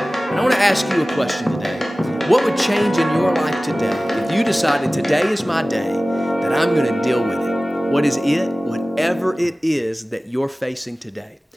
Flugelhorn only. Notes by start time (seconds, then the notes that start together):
Already playing: B4
0.11 C#5
0.29 B4
1.97 A#4
2.20 B4
2.36 C#5
2.56 B4
2.73 B4
2.96 C#5
3.13 D5
3.32 B4
3.68 A#4
5.41 A#4